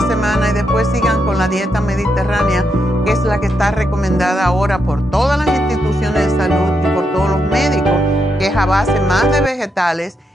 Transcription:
0.00 fingered electric bass B1, upright piano F#3 B3 D4 D5 D6
0.34 fingered electric bass B1, upright piano D5 D6
0.68 fingered electric bass B1, upright piano C#5 C#6
1.02 fingered electric bass C#2, upright piano F#3 B3 D4 C#5 C#6
1.72 fingered electric bass B1
2.05 fingered electric bass B1, upright piano B4 B5
2.39 fingered electric bass A1, upright piano D5 D6
2.74 fingered electric bass B1, upright piano F#3 B3 D4
3.08 fingered electric bass B1, upright piano D5 D6
3.42 fingered electric bass B1
3.76 fingered electric bass C#2
4.10 upright piano F#3 B3 D4
4.45 fingered electric bass B1
4.79 fingered electric bass B1
5.13 fingered electric bass C#2
5.46 fingered electric bass D2, upright piano D3 D4 F#4 A4 D5 F#5
5.81 fingered electric bass D2
6.15 fingered electric bass D2, upright piano D4 F#4 A4 D5 E5
6.49 fingered electric bass E2, upright piano D4 F#4 A4 D5 F#5
6.84 upright piano D4 F#4 A4 D5 E5
7.18 fingered electric bass D2
7.51 fingered electric bass D2, upright piano D4 F#4 A4 D5 F#5
7.85 fingered electric bass G1, upright piano G2 D4 G4 B4 D5 G5
8.54 fingered electric bass G1
8.87 fingered electric bass G1, upright piano D4 G4 B4 D5 G5
9.21 fingered electric bass G1, upright piano D4 G4 B4 D5 G5

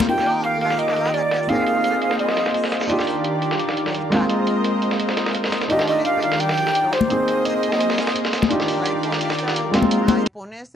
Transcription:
Already playing: grand piano A#3 C4 F4 G#4 C5
0.00 snare, closed hi-hat, high conga
0.07 analog synth pad D#3 F4 G4 A#4 D6, grand piano A#3 D#4 F4 G4, flute G5, closed hi-hat
0.18 snare
0.26 open hi-hat
0.44 flute F5, closed hi-hat
0.61 flute F5, closed hi-hat
0.70 snare
0.79 flute D#5, closed hi-hat
0.88 snare
0.96 closed hi-hat
1.06 snare
1.14 flute D5, closed hi-hat
1.31 snare, closed hi-hat
1.47 grand piano A#3 C4 D#4 G#4, analog synth pad A#3 G#4 C5 D#5, flute F5, closed hi-hat
1.67 closed hi-hat
1.84 closed hi-hat
2.02 closed hi-hat
2.11 snare
2.19 flute D#5, closed hi-hat
2.29 snare
2.37 snare, closed hi-hat
2.46 snare
2.54 closed hi-hat
2.64 snare
2.72 snare, closed hi-hat
2.81 snare
2.87 analog synth pad D#3 G4 A#4 D5, grand piano D4 D#4 F4 G4, closed hi-hat
2.99 snare
3.07 open hi-hat
3.24 closed hi-hat
3.42 closed hi-hat
3.51 snare
3.59 closed hi-hat
3.69 snare
3.77 closed hi-hat
3.86 snare
3.95 closed hi-hat
4.10 grand piano G#3 A#3 C4 F4, analog synth pad G#3 C5 D#5, snare, closed hi-hat
4.29 closed hi-hat
4.47 closed hi-hat
4.64 closed hi-hat
4.82 closed hi-hat
4.91 snare
5.00 closed hi-hat
5.09 snare
5.17 snare, closed hi-hat
5.26 snare
5.35 closed hi-hat
5.44 snare
5.52 snare, closed hi-hat
5.62 snare
5.68 analog synth pad D#3 G4 D5, grand piano D4 D#4 F4 G4, flute D#5, closed hi-hat
5.79 snare
5.87 flute D#5, open hi-hat
6.05 flute F5, closed hi-hat
6.23 flute F5, closed hi-hat
6.32 snare
6.40 flute G5, closed hi-hat
6.49 snare
6.58 closed hi-hat
6.67 snare
6.75 closed hi-hat
6.93 flute C5, snare, closed hi-hat
7.01 high conga
7.08 grand piano A#3 C4 D#4 G#4, analog synth pad A#3 G#4 C5 D#5, closed hi-hat
7.28 closed hi-hat
7.45 flute D#5, closed hi-hat
7.63 closed hi-hat
7.72 snare
7.80 closed hi-hat
7.90 snare
7.98 snare, closed hi-hat
8.07 snare
8.16 closed hi-hat
8.25 snare
8.33 snare, closed hi-hat
8.42 snare, high conga
8.49 analog synth pad D#3 F4 G4 A#4 D5, grand piano D4 D#4 F4 G4, closed hi-hat
8.60 snare
8.68 open hi-hat
8.86 closed hi-hat
9.03 closed hi-hat
9.12 snare
9.21 closed hi-hat
9.30 snare
9.39 closed hi-hat
9.48 snare
9.56 closed hi-hat
9.71 grand piano G#3 A#3 C4 F4, analog synth pad G#3 D#4 F4 C5, snare, closed hi-hat
9.82 high conga
9.91 closed hi-hat
10.08 closed hi-hat, high conga

